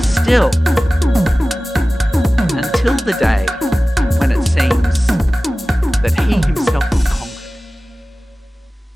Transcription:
0.00 0.12 G#1 loud
0.00 7.18 A#3 medium
0.00 7.19 C#5 medium
0.00 closed hi-hat loud
0.17 0.24 D#2 loud
0.17 percussion blips medium
0.17 shaker medium
0.28 kick loud
0.28 high tom soft
0.28 shaker medium
0.42 percussion blips soft
0.42 shaker soft
0.53 1.03 D#2 medium
0.53 closed hi-hat medium
0.66 high tom soft
0.66 percussion blips medium
0.66 shaker medium
0.76 kick loud
0.76 cross-stick loud
0.76 shaker medium
0.91 percussion blips soft
0.91 shaker soft
1.02 1.18 A#1 loud
1.02 closed hi-hat medium
1.02 high tom soft
1.15 mid tom medium
1.15 shaker medium
1.26 1.35 D#1 loud
1.26 kick loud
1.26 percussion blips medium
1.26 shaker medium
1.40 high tom soft
1.40 shaker soft
1.51 closed hi-hat loud
1.51 percussion blips soft
1.65 shaker medium
1.75 1.84 A#1 medium
1.75 kick loud
1.75 high tom soft
1.75 percussion blips medium
1.75 shaker medium
1.90 shaker soft
2.00 2.09 G#1 medium
2.00 closed hi-hat medium
2.00 percussion blips soft
2.13 2.21 D#2 loud
2.13 high tom soft
2.13 shaker medium
2.25 kick loud
2.25 shaker medium
2.38 mid tom medium
2.38 percussion blips medium
2.38 shaker soft
2.49 closed hi-hat loud
2.49 high tom soft
2.63 percussion blips soft
2.63 shaker medium
2.74 kick loud
2.74 cross-stick loud
2.74 shaker medium
2.88 high tom soft
2.88 percussion blips medium
2.88 shaker soft
2.98 closed hi-hat medium
3.12 percussion blips soft
3.12 shaker medium
3.23 3.32 D#1 loud
3.23 kick loud
3.23 high tom soft
3.23 shaker medium
3.37 shaker soft
3.48 closed hi-hat medium
3.48 percussion blips medium
3.61 high tom soft
3.61 shaker medium
3.72 3.81 A#1 medium
3.72 kick loud
3.72 percussion blips soft
3.72 shaker medium
3.87 shaker soft
3.97 4.05 G#1 medium
3.97 closed hi-hat medium
3.97 high tom soft
3.97 percussion blips medium
4.11 4.17 D#2 loud
4.11 shaker medium
4.21 kick loud
4.21 percussion blips soft
4.21 shaker medium
4.35 high tom soft
4.35 shaker soft
4.46 4.97 D#2 medium
4.46 closed hi-hat medium
4.60 percussion blips medium
4.60 shaker medium
4.71 kick loud
4.71 cross-stick loud
4.71 high tom soft
4.71 shaker medium
4.84 percussion blips soft
4.84 shaker soft
4.95 5.11 A#1 medium
4.95 closed hi-hat medium
5.08 mid tom medium
5.08 high tom soft
5.08 percussion blips medium
5.08 shaker medium
5.20 5.28 D#1 loud
5.20 kick loud
5.20 shaker medium
5.33 percussion blips soft
5.33 shaker soft
5.44 closed hi-hat loud
5.44 high tom soft
5.58 shaker medium
5.69 5.77 A#1 medium
5.69 kick loud
5.69 percussion blips medium
5.69 shaker medium
5.83 high tom soft
5.83 shaker soft
5.93 6.02 G#1 medium
5.93 closed hi-hat loud
5.93 percussion blips soft
6.07 6.14 D#2 loud
6.07 shaker medium
6.18 kick loud
6.18 high tom soft
6.18 percussion blips medium
6.18 shaker medium
6.32 mid tom medium
6.32 shaker soft
6.43 6.51 F#1 loud
6.43 closed hi-hat medium
6.43 percussion blips soft
6.56 high tom soft
6.56 shaker medium
6.67 kick loud
6.67 cross-stick loud
6.67 shaker medium
6.81 percussion blips medium
6.81 shaker soft
6.92 7.15 D#1 medium
6.92 kick loud
6.92 high tom soft
6.92 crash medium
7.06 percussion blips soft
7.06 shaker medium

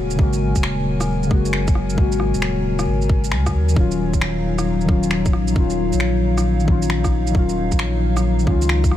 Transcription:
0.00 0.18 D#1 medium
0.00 0.15 C#3 loud
0.00 8.97 F#3 medium
0.00 0.18 G#3 medium
0.00 0.20 A#3 medium
0.00 0.23 F#4 loud
0.00 3.73 A#4 medium
0.00 8.97 C#5 medium
0.00 3.73 G#5 loud
0.11 shaker medium
0.15 1.25 C#3 loud
0.15 1.28 G#3 medium
0.15 kick loud
0.19 0.54 G#1 loud
0.19 1.30 A#3 medium
0.19 1.31 F#4 loud
0.33 shaker soft
0.55 1.30 D#1 medium
0.55 kick medium
0.55 shaker medium
0.63 finger snap loud
1.00 cross-stick medium
1.00 shaker medium
1.23 1.92 C#3 loud
1.23 shaker soft
1.29 1.97 F#1 loud
1.29 1.95 G#3 medium
1.29 1.96 A#3 medium
1.29 kick loud
1.29 cross-stick soft
1.34 1.98 F#4 loud
1.45 shaker medium
1.53 finger snap loud
1.67 kick loud
1.67 shaker soft
1.75 cross-stick soft
1.90 3.06 C#3 medium
1.90 shaker medium
1.96 2.33 G#1 loud
1.96 3.07 G#3 medium
1.96 3.08 A#3 medium
1.96 kick loud
2.01 3.10 F#4 loud
2.12 shaker soft
2.20 cross-stick medium
2.34 2.86 D#1 medium
2.34 shaker medium
2.42 finger snap loud
2.79 cross-stick medium
2.79 shaker medium
2.87 3.33 G#1 medium
3.02 shaker soft
3.09 kick loud
3.24 shaker medium
3.31 3.55 C#2 medium
3.31 finger snap loud
3.46 kick medium
3.46 cross-stick medium
3.46 shaker soft
3.54 3.75 D#2 loud
3.69 4.83 D#3 loud
3.69 shaker medium
3.74 5.35 D#1 loud
3.74 4.86 F#3 medium
3.74 4.87 C#4 medium
3.74 8.97 D#4 medium
3.74 8.97 F5 loud
3.74 kick loud
3.80 4.88 F4 loud
3.91 shaker soft
4.14 kick medium
4.14 shaker medium
4.21 finger snap loud
4.58 cross-stick medium
4.58 shaker medium
4.81 5.51 D#3 loud
4.81 shaker soft
4.87 5.53 F#3 medium
4.87 5.55 C#4 medium
4.87 kick loud
4.87 cross-stick soft
4.92 5.56 F4 loud
5.03 shaker medium
5.11 finger snap loud
5.25 kick loud
5.25 shaker soft
5.33 5.55 A#1 medium
5.33 cross-stick soft
5.48 shaker medium
5.52 6.62 D#3 loud
5.52 6.65 F#3 medium
5.56 5.91 D#1 loud
5.56 6.67 C#4 medium
5.56 6.68 F4 loud
5.56 kick loud
5.70 shaker soft
5.93 7.34 A#1 medium
5.93 shaker medium
6.00 finger snap loud
6.38 cross-stick medium
6.38 shaker medium
6.60 7.29 D#3 medium
6.60 shaker soft
6.66 7.32 F#3 medium
6.66 7.34 C#4 medium
6.66 kick loud
6.71 7.35 F4 loud
6.82 shaker medium
6.90 finger snap loud
7.04 kick medium
7.04 cross-stick medium
7.04 shaker soft
7.27 8.41 D#3 loud
7.27 shaker medium
7.33 7.70 D#1 loud
7.33 8.44 F#3 medium
7.33 8.45 C#4 medium
7.33 kick loud
7.39 8.47 F4 loud
7.49 shaker soft
7.72 8.46 A#1 medium
7.72 kick medium
7.72 shaker medium
7.79 finger snap loud
8.17 cross-stick medium
8.17 shaker medium
8.39 8.97 D#3 loud
8.39 shaker soft
8.45 8.97 C#2 loud
8.45 8.97 F#3 medium
8.45 8.97 C#4 medium
8.45 kick loud
8.45 cross-stick soft
8.50 8.97 F4 loud
8.62 shaker medium
8.69 finger snap loud
8.84 kick loud
8.84 shaker soft
8.91 cross-stick medium

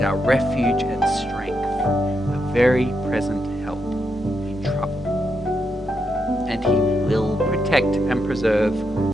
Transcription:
0.00 1.82 G2 medium
0.00 1.43 D3 medium
0.00 0.28 D5 medium
0.24 0.66 E5 medium
0.28 1.81 B3 soft
0.63 1.02 F#5 loud
0.67 1.81 G4 medium
1.02 1.85 G5 loud
1.47 1.84 A4 medium
1.79 3.76 F#5 medium
1.84 4.20 G2 medium
1.84 3.78 D5 medium
2.26 3.80 D3 medium
2.66 4.21 G3 soft
3.05 4.21 D4 soft
3.83 4.22 A3 soft
4.24 6.63 G2 medium
4.65 6.23 D3 soft
4.65 5.07 D5 medium
5.05 6.63 F#3 soft
5.05 5.47 E5 medium
5.45 6.63 F#4 soft
5.45 5.87 F#5 medium
5.88 5.98 G5 medium
5.97 6.07 F#5 medium
6.07 6.17 E5 medium
6.15 6.25 F#5 medium
6.27 6.66 B3 medium
6.65 8.93 G2 medium
6.65 7.79 F#4 medium
6.65 7.40 D5 medium
7.07 8.55 D3 soft
7.40 7.78 C5 medium
7.46 8.94 G3 medium
7.79 8.62 B4 medium
7.83 8.94 D4 medium
8.59 8.97 A3 medium
8.96 9.12 G2 medium

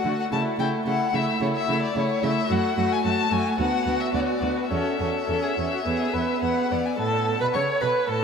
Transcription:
0.00 0.19 F#5 medium
0.05 0.13 D3 soft
0.05 0.31 A3 soft
0.05 0.32 F#4 soft
0.20 0.25 F#5 medium
0.32 0.40 C#3 medium
0.32 0.58 A3 soft
0.32 0.59 E4 soft
0.32 0.40 A5 medium
0.59 0.67 C#3 soft
0.59 0.85 A3 soft
0.59 0.85 E4 soft
0.59 0.67 G5 medium
0.86 0.94 C#3 soft
0.86 1.13 A3 soft
0.86 1.12 E4 soft
0.86 1.15 F#5 medium
1.13 1.22 C#3 soft
1.13 1.41 A3 soft
1.13 1.40 E4 soft
1.13 1.41 E5 medium
1.41 1.49 C#3 medium
1.41 1.69 A3 soft
1.41 1.68 E4 soft
1.41 1.47 C#5 medium
1.55 1.82 E5 medium
1.68 1.77 C#3 medium
1.68 1.96 A3 soft
1.68 1.94 E4 soft
1.82 1.97 D5 medium
1.95 2.04 C#3 soft
1.95 2.23 A3 soft
1.95 2.22 E4 soft
1.95 2.24 C#5 medium
2.23 2.31 C#3 medium
2.23 2.50 A3 soft
2.23 2.48 E4 soft
2.23 2.53 E5 medium
2.48 2.58 F#2 medium
2.48 2.78 A3 medium
2.48 2.75 F#4 soft
2.48 2.94 F#5 medium
2.76 2.85 F#2 soft
2.76 3.05 A3 soft
2.76 3.03 F#4 soft
2.92 3.04 G#5 medium
3.04 3.13 F#2 soft
3.04 3.31 A3 soft
3.04 3.31 F#4 soft
3.04 3.33 A5 medium
3.31 3.40 F#2 soft
3.31 3.58 A3 soft
3.31 3.58 F#4 soft
3.31 3.58 G#5 medium
3.58 3.67 D2 medium
3.58 3.86 B3 soft
3.58 3.86 F#4 soft
3.58 4.01 F#5 medium
3.86 3.94 D2 soft
3.86 4.13 B3 soft
3.86 4.12 F#4 soft
4.00 4.13 E5 medium
4.12 4.22 D2 soft
4.12 4.41 B3 soft
4.12 4.41 F#4 soft
4.12 4.21 D5 medium
4.20 4.28 C#5 soft
4.26 4.58 D5 medium
4.41 4.50 D2 soft
4.41 4.70 B3 soft
4.41 4.70 F#4 soft
4.56 4.69 B4 soft
4.70 4.79 E2 medium
4.70 4.99 C#4 soft
4.70 5.00 A4 soft
4.70 6.39 E5 medium
5.00 5.08 E2 soft
5.00 5.28 C#4 soft
5.00 5.26 A4 soft
5.27 5.37 E2 soft
5.27 5.57 C#4 soft
5.27 5.42 A4 soft
5.43 5.51 G#4 soft
5.57 5.66 E2 soft
5.57 5.85 C#4 soft
5.71 5.84 F#4 soft
5.85 5.94 E2 soft
5.85 6.14 B3 soft
5.85 6.15 G#4 soft
6.13 6.22 E2 soft
6.13 6.42 B3 soft
6.13 6.43 B4 soft
6.42 6.51 E2 soft
6.42 6.70 B3 soft
6.42 6.73 B4 soft
6.42 6.87 F#5 medium
6.71 6.80 E2 soft
6.71 6.98 B3 soft
6.71 6.99 D5 soft
6.85 6.98 G#5 soft
6.98 7.38 A2 medium
6.98 7.38 A4 medium
6.98 7.43 A4 medium
6.98 7.39 A5 medium
7.40 7.47 B2 soft
7.40 7.46 B4 soft
7.40 7.56 B4 soft
7.40 7.46 B5 medium
7.54 7.63 C#3 medium
7.54 7.83 C#5 soft
7.54 7.82 C#5 soft
7.54 7.62 C#6 medium
7.81 7.90 B2 soft
7.81 8.10 B4 medium
7.81 8.09 B4 medium
7.81 7.89 B5 medium
8.09 8.24 A2 soft
8.09 8.24 A4 medium
8.09 8.24 A5 medium

